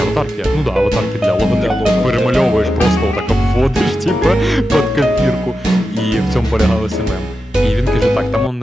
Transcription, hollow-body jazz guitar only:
0.00 0.45 G#4 medium
0.46 0.54 A4 medium
0.76 1.24 B4 loud
1.22 1.70 D#5 loud
1.70 1.84 F#5 loud
1.85 2.18 D#5 loud
2.18 2.34 C5 medium
2.35 2.78 D#5 medium
3.76 4.22 G#4 medium
4.22 4.71 A#4 loud
4.72 5.02 C#5 loud
5.02 6.55 D#5 loud
7.55 7.87 B4 medium
7.87 8.01 G#4 medium
8.02 8.35 B4 loud
8.34 8.47 C#5 loud

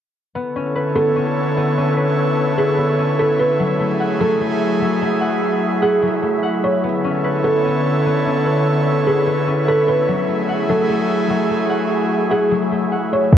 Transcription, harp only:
0.35 0.95 B3 medium
0.56 1.15 C#4 medium
0.75 1.96 B4 medium
0.95 1.57 B3 medium
1.16 1.77 C#4 medium
1.57 2.77 B3 medium
1.78 2.98 C#4 medium
1.97 2.58 B4 medium
2.58 3.19 B4 medium
2.78 5.88 B3 medium
2.99 5.88 C#4 medium
3.19 5.24 B4 medium
3.60 4.19 F#3 medium
3.79 4.40 A3 medium
4.00 5.20 F#5 medium
4.20 4.80 F#3 medium
4.40 5.01 A3 medium
4.81 6.01 F#3 medium
5.02 6.22 A3 medium
5.21 5.82 F#5 medium
5.82 6.43 F#5 medium
6.02 6.89 F#3 medium
6.23 9.55 A3 medium
6.43 8.04 F#5 medium
6.84 7.43 B3 medium
7.04 7.64 C#4 medium
7.24 8.45 B4 medium
7.44 8.05 B3 medium
7.65 8.26 C#4 medium
8.06 9.26 B3 medium
8.26 9.47 C#4 medium
8.46 9.06 B4 medium
9.07 9.68 B4 medium
9.26 12.37 B3 medium
9.47 12.37 C#4 medium
9.68 11.73 B4 medium
10.08 10.68 F#3 medium
10.28 10.89 A3 medium
10.49 11.69 F#5 medium
10.69 11.29 F#3 medium
10.89 11.50 A3 medium
11.30 12.50 F#3 medium
11.50 12.71 A3 medium
11.70 12.30 F#5 medium
12.31 12.91 F#5 medium
12.51 13.37 F#3 medium
12.71 13.37 A3 medium
12.92 13.37 F#5 medium
13.32 13.37 B3 medium

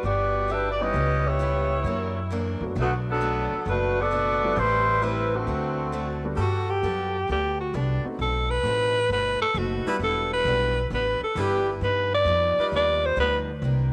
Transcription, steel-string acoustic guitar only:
0.03 0.36 E3 soft
0.03 0.36 G3 medium
0.03 0.37 D4 medium
0.03 0.37 F#4 medium
0.48 0.81 E3 medium
0.48 0.82 G3 medium
0.48 0.82 D4 medium
0.48 0.82 F#4 medium
0.93 1.26 C#3 soft
0.93 1.27 G3 soft
0.93 1.27 B3 medium
0.93 1.28 E4 medium
1.39 1.72 C#3 medium
1.39 1.72 G3 medium
1.39 1.73 B3 medium
1.39 1.73 E4 medium
1.85 2.17 F#2 medium
1.85 2.18 E3 medium
1.85 2.18 A#3 medium
1.85 2.19 D4 medium
2.31 2.63 F#2 medium
2.31 2.63 E3 medium
2.31 2.64 A#3 medium
2.31 2.64 D4 medium
2.75 3.08 B2 soft
2.75 3.08 F#3 soft
2.75 3.09 A3 soft
2.75 3.09 D4 medium
3.21 3.53 B2 medium
3.21 3.54 F#3 medium
3.21 3.54 A3 medium
3.21 3.54 D4 medium
3.65 3.98 B2 soft
3.65 3.99 F#3 soft
3.65 3.99 A3 medium
3.65 4.00 D4 soft
4.11 4.44 B2 medium
4.11 4.44 F#3 medium
4.11 4.44 A3 medium
4.11 4.45 D4 medium
4.57 4.89 A3 soft
4.57 4.90 C4 soft
4.57 4.90 G4 soft
4.57 4.91 B4 soft
5.02 5.35 A3 medium
5.02 5.35 C4 medium
5.02 5.35 G4 medium
5.02 5.35 B4 medium
5.47 5.79 D3 soft
5.47 5.80 A3 soft
5.47 5.80 C4 soft
5.47 5.81 F#4 medium
5.92 6.25 D3 medium
5.92 6.25 A3 medium
5.92 6.25 C4 medium
5.92 6.26 F#4 medium
6.38 6.70 G3 soft
6.38 6.71 B3 soft
6.38 6.71 F#4 soft
6.38 6.71 A4 soft
6.83 7.15 G3 medium
6.83 7.16 B3 medium
6.83 7.16 F#4 medium
6.83 7.16 A4 medium
7.28 7.60 G3 soft
7.28 7.61 B3 soft
7.28 7.61 F#4 soft
7.28 7.62 A4 medium
7.73 8.06 G3 medium
7.73 8.06 B3 medium
7.73 8.07 F#4 medium
7.73 8.07 A4 medium
8.20 8.52 B2 soft
8.20 8.52 A3 soft
8.20 8.53 C4 soft
8.20 8.53 D#4 soft
8.65 8.97 B2 medium
8.65 8.97 A3 medium
8.65 8.98 C4 medium
8.65 8.98 D#4 medium
9.11 9.43 B2 soft
9.11 9.43 A3 soft
9.11 9.43 C4 soft
9.11 9.44 D#4 soft
9.55 9.88 B2 medium
9.55 9.88 A3 medium
9.55 9.88 C4 medium
9.55 9.89 D#4 medium
10.00 10.33 E3 soft
10.00 10.33 B3 soft
10.00 10.33 D4 soft
10.00 10.34 G4 soft
10.46 10.78 E3 medium
10.46 10.79 B3 medium
10.46 10.79 D4 medium
10.46 10.79 G4 medium
10.90 11.23 E3 soft
10.90 11.23 B3 soft
10.90 11.24 D4 soft
10.90 11.24 G4 soft
11.36 11.68 E3 medium
11.36 11.69 B3 medium
11.36 11.69 D4 medium
11.36 11.70 G4 medium
11.81 12.14 G2 soft
11.81 12.14 F3 soft
11.81 12.15 B3 soft
11.81 12.15 D#4 soft
12.26 12.59 G2 medium
12.26 12.59 F3 medium
12.26 12.60 B3 medium
12.26 12.60 D#4 medium
12.72 13.04 G2 soft
12.72 13.05 F3 soft
12.72 13.05 B3 soft
12.72 13.06 D#4 soft
13.16 13.49 G2 medium
13.16 13.49 F3 medium
13.16 13.50 B3 medium
13.16 13.50 D#4 medium
13.63 13.92 C3 soft
13.63 13.92 D#3 medium
13.63 13.92 A#3 medium
13.63 13.92 D4 medium

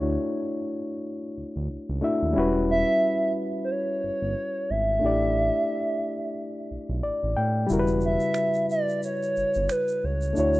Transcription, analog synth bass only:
0.00 0.18 D2 medium
1.37 1.44 D2 soft
1.56 1.68 D2 medium
1.71 1.78 C#2 soft
1.89 2.02 C#2 medium
2.23 2.35 D#2 medium
2.37 2.84 E1 loud
4.04 4.11 G1 soft
4.22 4.35 G1 medium
4.70 5.00 G#1 medium
5.04 5.51 A1 medium
6.71 6.78 B1 soft
6.89 7.02 B1 medium
7.04 7.11 A1 soft
7.23 7.35 A1 medium
7.37 7.67 A2 medium
7.70 8.18 E1 loud
9.37 9.44 G1 soft
9.56 9.69 G1 medium
10.04 10.33 C#2 medium
10.38 10.60 D2 loud

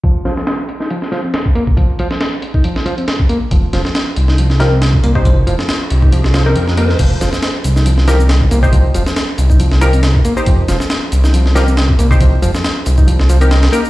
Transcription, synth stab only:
4.60 4.71 D#4 loud
4.60 4.71 G4 medium
4.60 4.71 A#4 loud
5.15 6.32 D#4 medium
5.15 6.32 G4 medium
5.15 6.32 C5 medium
6.46 6.62 D#4 medium
6.46 6.62 G4 medium
6.46 6.62 A#4 medium
6.77 6.89 D#4 medium
6.77 6.89 G4 medium
6.77 6.89 A#4 loud
8.08 8.19 D#4 loud
8.08 8.19 G4 medium
8.08 8.19 A#4 loud
8.63 9.79 D#4 medium
8.63 9.79 G4 medium
8.63 9.79 C5 loud
9.81 9.93 D#4 loud
9.81 9.93 G4 medium
9.81 9.93 A#4 loud
10.37 11.53 D#4 medium
10.37 11.53 G4 medium
10.37 11.53 C5 medium
11.55 11.67 D#4 loud
11.55 11.67 G4 medium
11.55 11.67 A#4 loud
12.11 13.27 D#4 medium
12.11 13.27 G4 medium
12.11 13.27 C5 medium
13.41 13.58 D#4 medium
13.41 13.58 G4 medium
13.41 13.58 A#4 medium
13.72 13.84 D#4 medium
13.72 13.84 G4 medium
13.72 13.84 A#4 loud

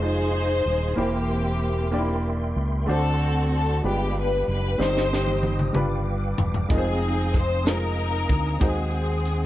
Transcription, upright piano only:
0.00 0.99 G#3 medium
0.00 0.99 D#4 medium
0.00 0.02 F4 medium
0.00 0.60 F4 medium
0.00 0.03 C5 medium
0.00 0.60 C5 medium
0.96 1.89 E3 medium
0.96 1.55 A#3 medium
0.96 1.55 E4 medium
0.96 1.55 G4 medium
0.96 1.56 C5 medium
1.91 2.50 A#3 medium
1.91 1.99 D4 medium
1.91 2.51 G4 medium
1.91 2.51 D5 medium
1.99 2.54 E4 medium
2.87 3.80 D3 medium
2.87 3.46 A3 medium
2.87 3.46 D4 medium
2.87 3.47 F#4 medium
2.87 3.47 C5 medium
3.83 4.76 G3 medium
3.83 4.41 G#3 medium
3.83 4.42 F4 medium
3.83 4.42 G4 medium
3.83 4.43 B4 medium
4.78 5.71 G2 medium
4.78 5.37 G3 medium
4.78 5.37 C4 medium
4.78 5.38 D#4 medium
4.78 5.38 C5 medium
5.73 6.66 G2 medium
5.73 6.32 G3 medium
5.73 6.32 D4 medium
5.73 6.33 F4 medium
5.73 6.33 B4 medium
6.68 7.28 G#3 medium
6.68 7.28 D#4 medium
6.68 7.28 F4 medium
6.68 6.77 A#4 medium
6.78 7.32 C5 medium
7.64 8.23 G#3 medium
7.64 8.23 D#4 medium
7.64 8.24 F4 medium
7.64 8.24 C5 medium
8.60 9.46 D#3 medium
8.60 9.19 G#3 medium
8.60 9.19 D#4 medium
8.60 9.20 F#4 medium
8.60 9.20 C5 medium

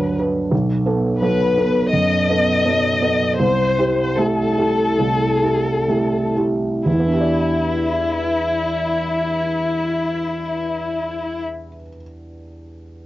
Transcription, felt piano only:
0.00 0.54 D2 soft
0.00 0.54 F#3 soft
0.00 0.18 D4 soft
0.00 0.19 B4 soft
0.18 0.49 D4 soft
0.18 0.49 B4 soft
0.51 0.85 B1 soft
0.86 1.18 B3 soft
0.86 1.18 A4 soft
1.22 1.53 F#3 soft
1.22 1.54 B3 soft
1.22 1.54 A4 soft
1.57 1.89 B3 soft
1.57 1.89 A4 soft
1.93 2.28 F#2 soft
2.29 2.62 B3 soft
2.29 2.62 A4 soft
2.65 2.98 F#3 soft
2.65 2.99 B3 soft
2.65 2.99 A4 soft
3.02 3.36 B3 soft
3.02 3.36 A4 soft
3.40 3.78 C2 soft
3.79 4.14 E4 soft
3.79 4.14 G4 soft
4.18 4.54 A3 soft
4.18 4.54 E4 soft
4.18 4.54 G4 soft
4.58 4.95 E4 soft
4.58 4.96 G4 soft
4.99 5.42 C2 soft
5.42 5.85 E4 soft
5.42 5.85 G4 soft
5.88 6.33 A3 soft
5.88 6.33 E4 soft
5.88 6.33 G4 soft
6.36 6.81 E4 soft
6.36 6.82 G4 soft
6.85 11.68 E2 soft
6.93 11.76 E3 soft
6.99 11.82 B3 soft
7.06 11.89 D4 soft
7.13 11.96 G4 soft
7.20 12.03 D5 soft

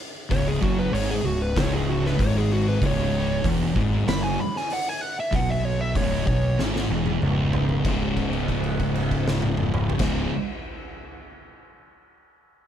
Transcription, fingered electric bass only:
0.31 0.60 C#1 medium
0.62 0.91 F#1 medium
0.93 1.22 G#1 loud
1.24 1.54 C#1 medium
1.56 2.15 C#1 loud
2.19 2.78 G#1 medium
2.82 3.40 C#1 medium
3.45 3.74 E1 medium
3.76 4.05 G#1 loud
4.07 4.36 F#1 medium
5.33 5.92 B1 medium
5.95 6.25 C#1 medium
6.27 6.56 B1 medium
6.59 6.88 G#1 medium
6.90 7.19 E1 loud
7.22 7.81 C#1 medium
7.85 9.88 C#1 medium
10.00 10.26 C#1 medium

